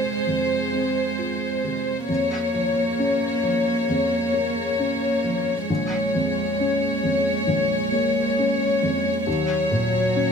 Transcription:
Already playing: F2 C3 G#3 C4 F4 G#4 C5
0.27 F2
0.73 C4
1.18 F4
1.64 C3
2.09 F2 A#3 G#4 C#5
2.54 F3
2.98 C#4
3.43 F3
3.89 F2
4.34 A#3
4.79 C#4
5.24 F3
5.69 A#1 G#3 A#3 G#4 C#5
6.15 F2
6.60 C#4
7.03 F2
7.47 A#1
7.92 A#3
8.38 C#4
8.83 F2
9.27 D#2 F#3 A#3 F#4 C#5
9.71 A#2
10.15 C#4

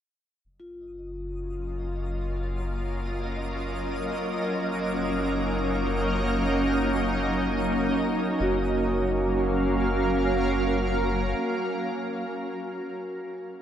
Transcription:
0.45 F#1 F#3 D#5
0.60 F4
0.68 F4
0.81 A#3 C#4
0.95 A#4
4.43 F#1
4.71 D#4
8.40 F#1 F#3 F#4
8.56 A#3
8.71 C#4
8.86 F5
9.02 A#4

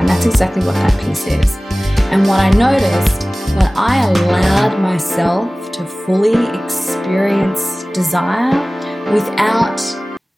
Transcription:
Already playing: F3 C4 D4 E4 A4 D5 D6
0.07 F2, open hi-hat
0.21 closed hi-hat
0.33 G2 G3 C4 D4 F4 G4 A4 D5 C6, kick, closed hi-hat
0.61 G2, open hi-hat
0.74 G3 C4 D4 F4 A4, closed hi-hat
0.88 kick, snare, closed hi-hat
1.02 G2, closed hi-hat
1.16 open hi-hat
1.29 D2, closed hi-hat
1.43 kick, closed hi-hat
1.71 G2, open hi-hat
1.83 G1, closed hi-hat
1.97 G3 C4 D4 F4 A4, kick, snare, closed hi-hat
2.25 open hi-hat
2.38 G2, closed hi-hat
2.51 G3 C4 D4 F4 A4, kick, closed hi-hat
2.79 G2, open hi-hat
2.92 G3 C4 D4 F4 A4, closed hi-hat
3.07 kick, snare, closed hi-hat
3.20 G2, closed hi-hat
3.34 open hi-hat
3.47 D2, closed hi-hat
3.61 kick, closed hi-hat
3.75 snare, closed hi-hat
3.88 G2, open hi-hat
4.02 closed hi-hat
4.15 snare, clap, closed hi-hat
4.29 G3 C4 D4 F4 A4
4.42 D2 G3 C4 D4 F4 A4, open hi-hat
4.56 C3, clap, closed hi-hat
4.69 F3 C4 D4 E4 A4 D5 C6
5.10 F3 C4 D4 E4 A4
5.25 snare
6.33 F3 C4 D4 E4 A4, snare
6.87 F3 C4 D4 E4 A4
7.28 F3 C4 D4 E4 A4
7.42 snare
8.51 F3 C4 D4 E4 A4, snare
9.06 G3 C4 D4 F4 G4 A4 F5
9.46 G3 C4 D4 F4 A4
9.61 snare

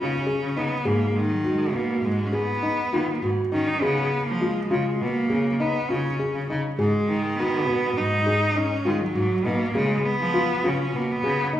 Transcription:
Already playing: C#3 F4
0.00 C#4
0.27 G#4
0.42 C#3
0.56 C#3 B3 D#4
0.85 G#2 A#3 G#4
1.16 D#3 G#3
1.30 F#3
1.44 G#3 F#4
1.73 B2 A#3 F#4
2.04 G#2 G#3
2.26 C#4
2.33 B3 G#4
2.63 D#4
2.93 D#3 F4
3.22 G#2 F#4
3.52 D#3 C#4 D#4
3.67 D#4
3.82 C#3 B3 G#4
4.25 F3 A#3
4.40 G#3 F4
4.70 C#3 F4
5.01 B2 A#3
5.30 C#3 G#4
5.60 B3 D#4
5.88 C#3 C#4 F4
6.20 G#4
6.34 C#3
6.49 C#3 D#4
6.79 G#2 G#3 G#4
7.08 D#3
7.39 B3 F#4
7.66 B2 F#4
7.95 G#2 D#4
8.26 G#4
8.56 C#4 D#4
8.85 D#3 G#3 F4
9.00 F#3
9.14 G#2 F#4
9.44 B2 A#3 D#4
9.74 C#3 G#3 G#4
10.05 B3
10.20 F3
10.34 F4
10.64 C#3 C#4 F4
10.93 B2 A#3
11.11 B3
11.23 C#3 G#4
11.53 A#3 D#4

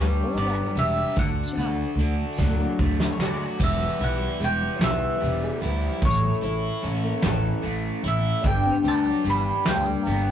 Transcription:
Already playing: D2 G2 D4 G4 C#5
0.00 G2 D3 G3 B3 D4
0.35 G1 B3 D5, closed hi-hat
0.75 E1 B3 D4 G4 E5, closed hi-hat
0.80 G3
1.16 D2 D3 F#3 A3 D4 F#4 F#5, kick, closed hi-hat
1.55 D2, closed hi-hat
1.60 F#4
1.95 D2 F#3 A3, closed hi-hat
1.99 D4 F#4
2.37 D2 D3 F#3 A3 D4 F#4, kick
2.79 D2 A3, kick
3.00 snare
3.13 C#5
3.18 D3 A3 D4 F#4, snare
3.23 D5
3.58 E1 E2 B2 E3 G3 B3 G4, kick, crash
3.63 E5
4.00 B1 E4, closed hi-hat
4.04 F#5
4.40 E1 E3 G3 B3 G4, closed hi-hat
4.44 G5
4.79 B1 E2 B2 E3 G3 B3 G4, snare, closed hi-hat
4.83 E5
5.20 E1 G3, closed hi-hat
5.62 D2 E3 G3 B3 E4 G4, closed hi-hat
6.02 A1 A2 E3 A3 C#4 A4 C#5, kick, closed hi-hat
6.42 A1 E4, closed hi-hat
6.83 A1 E3 A3 C#4 A4, closed hi-hat
7.22 A1 A2 E3 A3 C#4 A4, snare, closed hi-hat
7.63 A1 A3, closed hi-hat
8.03 A1 A3 C#4 E4 A4, closed hi-hat
8.08 E5
8.43 G1 G2 D3 G3 B3 D4 G4 G5, kick, closed hi-hat
8.83 D2 G4, closed hi-hat
8.88 A5
9.24 G1 G3 B3 D4 G4, closed hi-hat
9.30 B5
9.66 D2 G2 D3 G3 B3 D4 G4 G5, snare, closed hi-hat
10.06 G1 B3, closed hi-hat

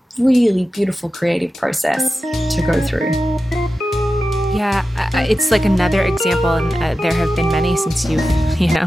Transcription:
0.34 closed hi-hat
0.74 closed hi-hat
1.14 closed hi-hat
1.54 closed hi-hat
1.94 C4, ride
2.23 D#4
2.33 A#1, hi-hat pedal, ride
2.59 D#4, ride
2.73 C#4, ride
3.01 D#4
3.13 A#1, hi-hat pedal, ride
3.38 ride
3.52 E4 F4, ride
3.81 G#4
3.92 A#1, hi-hat pedal, ride
4.21 G4
4.32 ride
4.72 A#1, hi-hat pedal, ride
4.98 ride
5.11 C4, ride
5.39 D#4
5.51 A#1, hi-hat pedal, ride
5.77 D#4, ride
5.91 G4, ride
6.20 A#4
6.31 A#1, hi-hat pedal, ride
6.60 G4
6.70 F4, ride
6.99 G#4
7.10 A#1, hi-hat pedal, ride
7.36 G4, ride
7.50 ride
7.90 A#1, hi-hat pedal
8.04 snare
8.17 D#4, snare
8.29 D#2, kick, ride
8.69 F4, snare, hi-hat pedal, ride

